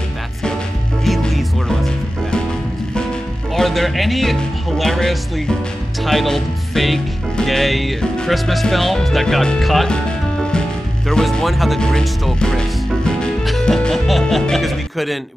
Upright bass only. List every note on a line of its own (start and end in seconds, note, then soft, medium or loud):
0.00 0.11 D2 medium
0.11 0.37 A1 medium
0.43 0.69 F#2 medium
0.74 1.38 A1 medium
1.38 1.63 E2 medium
1.69 1.95 C#2 medium
2.01 2.64 E1 medium
2.64 2.90 B1 medium
2.95 3.21 G#1 medium
3.27 3.90 A1 medium
3.90 4.16 E2 medium
4.22 4.47 C#2 medium
4.53 5.17 D2 medium
5.17 5.42 A1 medium
5.48 5.74 F#2 medium
5.81 6.43 A1 medium
6.43 6.69 E2 medium
6.75 7.01 C#2 medium
7.07 7.70 E1 medium
7.70 7.95 B1 medium
8.01 8.27 G#1 medium
8.32 8.83 A1 medium
8.96 9.21 C#2 medium
9.27 9.53 C#2 medium
9.59 10.09 D2 loud
10.21 10.47 F#2 loud
10.54 10.79 B1 medium
10.84 11.35 A1 medium
11.48 11.73 C#2 medium
11.79 12.05 C#2 medium
12.11 12.62 E1 medium
12.74 12.99 G#1 loud
13.05 13.30 G#1 medium
13.37 13.87 A1 medium
14.00 14.25 C#2 medium
14.32 14.57 C#2 medium
14.63 14.87 D2 medium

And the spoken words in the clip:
that that's the other thing. He needs to learn a lesson from them, not vice versa. Are there any hilariously titled fake gay Christmas films that got cut? There was one how the Grinch stole Chris because we couldn't,